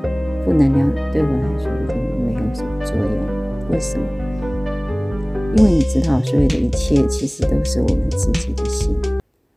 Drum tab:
CC |------------------------------------------------|------------------------------------------------|------------------------------------------------|x-----------------------------------------------|
HH |------------------------------------------------|------------------------------------------------|------------------------------------------------|x-----x-----x-----x-----x-----x-x-x-x-----o-----|
SD |------------------------------------------------|------------------------------------------------|------------------------------------------------|------------------------o-----------------------|
BD |------------------------------------------------|------------------------------------------------|------------------------------------------------|o--------------------o--------o-----------------|

CC |------------------------------------------------|
HH |x-----x-----x-----x-----x-----x-x-x-x-----x-----|
SD |------------------------o-----------------------|
BD |o-----------o--------o--------------o-----------|